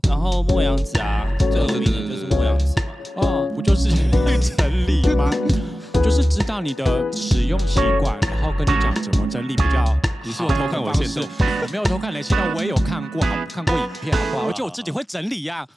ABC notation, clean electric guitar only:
X:1
M:4/4
L:1/8
Q:"Swing 16ths" 1/4=66
K:F#m
V:1 name="Clean electric guitar"
z8 | z8 | z [CFAc] z [CFAc] z [C^EGc] z [CEGc] | z [B,DFB] z [B,DFB] z [B,EGB] z [B,EGB] |]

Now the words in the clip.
然后莫阳子啊，最有名的就是莫阳子嘛。哦，不就是整理吗？就是知道你的使用习惯，然后跟你讲怎么整理比较好。你是有偷看我现动？我没有偷看，现在我也有看过，好看过影片，好不好？而且我自己会整理呀、啊。